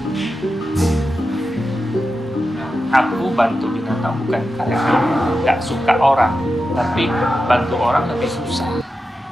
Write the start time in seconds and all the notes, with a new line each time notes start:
0.04 D#2 G3 D#4
0.24 A#3
0.42 G3 G4
0.60 A#3 D#4
0.80 G3 A#3 A#4
0.99 A#3
1.17 G3 C4 D#4
1.36 A#3 A#4
1.56 A#2 G3 C5
1.75 A#3 D#4
1.94 G3 G4 C5
2.14 A#3 C5
2.34 D#2 G3 D#4
2.53 A#3
2.72 G3 C4 G4
2.92 A#3 D#4
3.11 G3 A#3 A#4
3.30 A#3
3.50 G3 C4 D#4
3.69 A#3 A#4
3.88 A#2 G3 C5
4.07 A#3 D#4
4.28 G3 G4 C5
4.48 A#3 C5
4.67 A#1 D3 A#4
4.87 C3
4.92 C5
5.06 D3 D5
5.19 F2
5.25 C3 A#4
5.43 D3 C5 F5
5.63 C3
5.70 A#3
5.81 D3 A#4
5.94 C5
6.00 C3 F5
6.20 F2 D3 A#5
6.38 C3 A#4
6.44 D#2
6.57 D3 A#5
6.70 F2
6.76 C3 A#5
6.95 A#1 D3 A#4
7.15 C3
7.21 C5
7.34 D3 D5
7.47 F2
7.53 C3 A#4
7.72 D3 C5 F5
7.89 C3
7.97 A#3
8.09 D3 A#4
8.22 C5
8.28 C3 F5
8.46 F2 D3 A#5
8.65 C3 A#4
8.73 D#2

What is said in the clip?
Iya. Nah, aku bantu binatang bukan karena nggak suka orang, tapi bantu orang lebih susah.